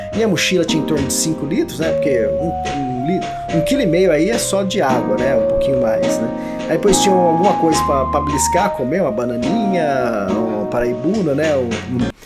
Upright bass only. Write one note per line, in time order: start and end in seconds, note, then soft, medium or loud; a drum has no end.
0.00 0.11 G2 medium
0.12 0.94 G#2 medium
0.96 1.79 F2 medium
1.80 2.62 D#2 medium
2.66 3.47 C#2 medium
3.49 4.31 G#1 medium
4.33 5.15 B1 medium
5.17 5.99 C#2 medium
6.02 6.84 C2 medium
6.86 7.68 A#1 medium
7.70 8.53 D#2 medium
8.56 9.39 C2 medium
9.41 9.95 C3 medium
9.99 muted upright bass stroke soft
10.27 11.11 B2 medium
11.13 11.97 F#2 medium
12.00 12.10 A#1 medium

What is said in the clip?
Minha mochila tinha em torno de 5 litros, né, porque um, um, um quilo e meio aí é só de água, né, um pouquinho mais, né. Aí depois tinha alguma coisa para beliscar, comer, uma bananinha, um paraibuna, né, um,